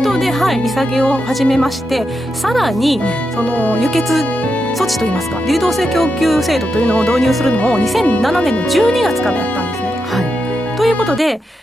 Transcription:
0.00 0.09 B1 medium
0.00 0.27 B2 soft
0.00 0.65 B3 soft
0.00 1.52 B3 medium
0.00 0.46 G#4 soft
0.00 0.47 B4 soft
0.00 1.36 B4 soft
0.00 1.52 B4 medium
0.00 0.12 C#5 medium
0.00 0.62 D#5 soft
0.00 1.15 D#5 medium
0.00 3.63 G#5 soft
0.00 4.44 G#5 soft
0.00 0.75 B5 soft
0.09 1.51 B1 soft
0.09 0.48 B4 medium
0.27 0.57 B2 soft
0.46 0.63 G#4 soft
0.46 0.84 A4 medium
0.46 0.63 B4 soft
0.64 0.94 B3 soft
0.64 1.18 D#5 soft
0.82 1.12 B2 soft
0.82 1.90 G#4 medium
0.82 1.20 G#4 medium
1.01 1.30 B3 soft
1.18 1.35 G#4 soft
1.18 1.35 B4 soft
1.18 1.56 B4 medium
1.18 1.59 D#5 soft
1.36 1.55 B2 soft
1.36 3.54 B4 soft
1.54 2.96 E2 medium
1.54 7.20 B3 soft
1.54 2.26 E4 medium
1.54 7.20 B4 soft
1.54 1.90 B4 medium
1.73 2.02 B3 soft
1.91 2.08 G#4 soft
1.91 4.25 G#4 medium
1.91 2.08 B4 soft
2.09 2.38 B2 soft
2.26 2.56 B3 soft
2.26 3.00 E4 medium
2.45 2.75 B2 soft
2.64 2.81 G#4 soft
2.64 2.81 B4 soft
2.83 3.12 B3 soft
3.00 3.30 B2 soft
3.00 3.72 E4 medium
3.00 3.35 B4 medium
3.00 3.68 E5 medium
3.20 3.48 B3 soft
3.37 3.53 G#4 soft
3.37 4.45 G#4 medium
3.37 3.54 B4 soft
3.55 3.84 B2 soft
3.55 4.07 B4 soft
3.73 4.01 B3 medium
3.73 7.27 E4 medium
3.73 4.40 D#5 medium
3.91 4.19 B2 soft
4.08 4.24 G#4 soft
4.08 7.23 B4 soft
4.08 4.25 B4 medium
4.26 4.44 B3 soft
4.26 4.46 G#4 medium
4.42 5.81 A1 medium
4.42 7.24 A3 medium
4.42 7.27 A3 medium
4.42 4.78 A4 medium
4.42 5.45 C#5 medium
4.60 4.89 B3 medium
4.60 7.27 B5 medium
4.78 5.16 F#4 medium
4.78 4.94 A4 medium
4.78 4.95 B4 medium
4.78 7.06 C#5 medium
4.96 5.25 E2 medium
4.96 7.27 C#6 medium
5.13 5.42 B3 medium
5.13 5.51 E4 medium
5.31 5.60 E2 medium
5.49 5.86 G#4 medium
5.49 5.65 A4 medium
5.49 5.65 B4 medium
5.67 5.95 B3 medium
5.84 6.13 E2 medium
5.84 6.56 F#4 medium
5.84 6.54 A4 medium
5.84 7.21 C#5 medium
6.02 6.31 B3 medium
6.19 6.36 A4 medium
6.19 6.36 B4 medium
6.37 6.65 E2 medium
6.37 6.88 E5 medium
6.55 6.83 B3 medium
6.55 7.27 E4 medium
6.55 7.27 A4 medium
6.74 7.01 E2 medium
6.90 7.06 A4 medium
6.90 7.06 B4 medium
6.90 7.27 E5 medium
7.07 7.25 B3 medium
7.07 7.27 C#5 medium
7.24 8.62 B1 medium
7.24 11.18 B3 medium
7.24 7.61 D#4 medium
7.24 10.10 F#4 medium
7.24 11.18 B4 medium
7.24 7.93 B4 medium
7.24 8.61 D#5 loud
7.42 7.70 B3 medium
7.42 7.76 B5 medium
7.59 7.94 F#4 medium
7.59 7.75 F#4 medium
7.59 7.76 B4 medium
7.59 9.91 D#5 medium
7.77 8.05 F#2 medium
7.77 8.29 B5 medium
7.94 8.23 B3 medium
7.94 8.28 F#4 medium
7.94 8.64 B4 medium
8.13 8.41 F#2 medium
8.29 9.38 D#4 medium
8.29 8.46 F#4 medium
8.29 8.47 B4 medium
8.29 11.18 B5 medium
8.49 8.77 B3 medium
8.65 8.94 F#2 medium
8.65 9.36 B4 medium
8.65 10.06 C#5 loud
8.83 9.12 B3 medium
9.02 9.18 F#4 medium
9.02 9.18 B4 medium
9.19 9.49 F#2 medium
9.19 9.72 F#5 medium
9.36 9.67 B3 medium
9.36 9.75 G#4 medium
9.36 10.45 B4 medium
9.57 9.86 F#2 soft
9.73 10.10 F#4 medium
9.73 9.91 F#4 soft
9.73 9.91 B4 medium
9.73 10.13 F#5 medium
9.92 10.11 B3 soft
9.92 11.18 D#5 medium
10.08 10.76 D#4 medium
10.08 11.18 G#4 medium
10.08 10.82 G#4 medium
10.08 10.48 B4 medium
10.13 11.18 B1 medium
10.29 10.59 B3 soft
10.29 10.64 G#5 medium
10.46 10.65 G#4 soft
10.46 11.18 B4 soft
10.46 10.65 B4 soft
10.66 10.96 B2 soft
10.66 11.18 G#5 medium
10.83 11.14 B3 soft
10.83 11.18 G#4 medium
11.04 11.18 B2 soft

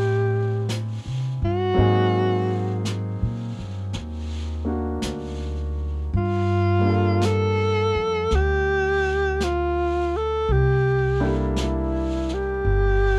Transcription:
0.00 1.01 A2 medium
0.00 1.78 E3 soft
0.00 1.75 C4 soft
0.00 1.78 D4 medium
0.00 1.78 E4 soft
0.00 0.72 G4 medium
0.00 1.78 C5 medium
0.69 brush sweep soft
0.69 snare soft
0.69 hi-hat pedal soft
1.06 1.39 C3 soft
1.42 1.75 G2 medium
1.42 2.84 F#4 loud
1.74 3.18 G#2 medium
1.74 6.11 F#3 soft
1.74 4.63 A#3 soft
1.74 6.12 C4 soft
1.74 brush sweep soft
1.78 6.13 D#4 soft
1.78 6.13 G#4 medium
2.85 brush sweep soft
2.85 snare soft
2.85 hi-hat pedal medium
3.22 3.55 A#2 soft
3.59 3.92 G2 soft
3.93 4.99 D#2 medium
3.93 brush sweep soft
3.93 snare soft
4.65 6.11 A#3 soft
4.65 6.12 D4 soft
4.65 6.13 F#4 soft
5.02 6.08 D2 medium
5.02 brush sweep soft
5.02 snare soft
5.02 hi-hat pedal soft
6.12 7.91 G2 medium
6.12 brush sweep soft
6.17 7.27 F4 medium
6.79 10.45 G3 soft
6.79 10.46 A#3 soft
6.84 10.48 D4 soft
6.84 10.49 F4 soft
6.90 10.51 A4 soft
7.21 brush sweep soft
7.21 snare soft
7.21 hi-hat pedal soft
7.26 8.37 A4 medium
7.95 8.29 F2 medium
8.31 10.45 D2 medium
8.31 brush sweep soft
8.31 snare soft
8.36 9.45 G4 medium
9.40 10.18 F4 medium
9.40 brush sweep soft
9.40 snare soft
9.40 hi-hat pedal soft
10.16 10.53 A4 medium
10.48 12.61 C2 medium
10.48 11.41 G4 medium
10.48 brush sweep soft
11.20 13.18 G3 soft
11.20 13.18 A#3 soft
11.20 13.18 D4 soft
11.20 13.18 E4 soft
11.20 13.18 A4 soft
11.56 brush sweep soft
11.56 snare soft
11.56 hi-hat pedal soft
11.62 12.36 E4 medium
12.29 snare soft
12.34 13.18 G4 medium
12.64 13.18 G1 medium
12.64 brush sweep soft

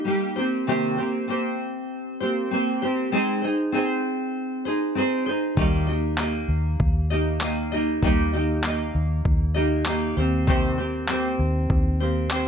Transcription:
0.05 0.36 G3 medium
0.05 0.36 A#3 medium
0.05 0.37 D#4 medium
0.05 0.35 G4 medium
0.36 0.67 A#3 soft
0.36 0.67 C4 soft
0.36 0.67 G4 soft
0.36 0.67 C5 medium
0.67 0.98 C3 medium
0.67 0.98 D#3 medium
0.67 0.98 A#3 medium
0.67 0.98 C4 medium
0.67 0.97 G4 medium
0.67 0.96 C5 medium
0.97 1.27 A#3 soft
0.97 1.27 C4 soft
0.97 1.29 G4 soft
0.97 1.28 C5 soft
1.28 2.20 A#3 medium
1.28 2.23 C4 medium
1.28 2.20 G4 medium
1.28 2.20 C5 medium
2.20 2.51 A#3 soft
2.20 2.50 C4 soft
2.20 2.51 G4 medium
2.20 2.51 C5 medium
2.51 2.82 A#3 medium
2.51 2.82 C4 medium
2.51 2.82 G4 medium
2.51 2.81 C5 medium
2.82 3.13 A#3 soft
2.82 3.11 C4 soft
2.82 3.13 G4 soft
2.82 3.12 C5 medium
3.12 3.43 G#3 medium
3.12 3.43 C4 medium
3.12 3.43 D#4 medium
3.12 3.43 G#4 medium
3.12 3.41 C5 medium
3.42 3.72 D#4 soft
3.42 3.73 G#4 soft
3.42 3.73 C5 medium
3.72 4.65 C4 medium
3.72 4.67 D#4 medium
3.72 4.65 G#4 medium
3.72 4.64 C5 medium
4.65 4.95 D#4 soft
4.65 4.96 G#4 soft
4.65 4.96 C5 medium
4.95 5.26 C4 medium
4.95 5.27 D#4 medium
4.95 5.26 G#4 medium
4.95 5.25 C5 medium
5.26 5.56 D#4 soft
5.26 5.58 G#4 soft
5.26 5.57 C5 medium
5.57 6.45 D#2 medium
5.57 5.88 D#3 medium
5.57 5.88 G3 medium
5.57 5.88 A#3 medium
5.57 5.88 D#4 medium
5.57 5.87 G4 medium
5.57 5.86 D#5 medium
5.57 kick loud
5.87 6.16 A#3 soft
5.87 6.17 D#4 soft
5.87 6.18 G4 soft
5.87 6.18 D#5 medium
6.17 7.13 A#3 medium
6.17 7.12 D#4 medium
6.17 7.11 G4 medium
6.17 7.10 D#5 medium
6.17 clap medium
6.49 6.77 D#2 medium
6.80 7.98 D#2 medium
6.80 kick loud
7.10 7.39 A#3 soft
7.10 7.41 D#4 soft
7.10 7.41 G4 soft
7.10 7.41 D#5 medium
7.41 7.71 A#3 medium
7.41 7.72 D#4 medium
7.41 7.72 G4 medium
7.41 7.71 D#5 medium
7.41 clap loud
7.72 8.02 A#3 soft
7.72 8.02 D#4 soft
7.72 8.03 G4 medium
7.72 8.02 D#5 medium
8.02 8.90 D#2 loud
8.02 8.33 D#3 medium
8.02 8.33 G3 medium
8.02 8.33 A#3 medium
8.02 8.34 D#4 medium
8.02 8.33 G4 medium
8.02 8.32 D#5 medium
8.02 kick loud
8.33 8.62 A#3 soft
8.33 8.63 D#4 soft
8.33 8.64 G4 soft
8.33 8.64 D#5 soft
8.63 9.57 A#3 medium
8.63 9.56 D#4 medium
8.63 9.55 G4 medium
8.63 9.54 D#5 medium
8.63 clap medium
8.95 9.23 D#2 medium
9.25 10.13 D#2 medium
9.25 kick loud
9.54 9.84 A#3 soft
9.54 9.85 D#4 soft
9.54 9.86 G4 medium
9.54 9.85 D#5 medium
9.85 10.16 A#3 medium
9.85 10.17 D#4 medium
9.85 10.16 G4 medium
9.85 10.16 D#5 medium
9.85 clap loud
10.17 11.35 D#2 medium
10.17 10.47 A#3 soft
10.17 10.47 C4 soft
10.17 10.48 G4 medium
10.17 10.47 C5 medium
10.47 10.78 C3 medium
10.47 10.78 D#3 medium
10.47 10.78 A#3 medium
10.47 10.78 C4 medium
10.47 10.78 G4 medium
10.47 10.77 C5 medium
10.47 kick loud
10.78 11.08 A#3 soft
10.78 11.07 C4 soft
10.78 11.09 G4 soft
10.78 11.08 C5 medium
11.08 12.01 A#3 medium
11.08 12.02 C4 medium
11.08 12.00 G4 medium
11.08 12.00 C5 medium
11.08 clap medium
11.39 11.67 D#2 medium
11.70 12.47 D#2 medium
11.70 kick loud
12.00 12.30 A#3 soft
12.00 12.29 C4 soft
12.00 12.31 G4 soft
12.00 12.31 C5 medium
12.30 12.47 A#3 medium
12.30 12.47 C4 medium
12.30 12.47 G4 medium
12.30 12.47 C5 medium
12.30 clap loud

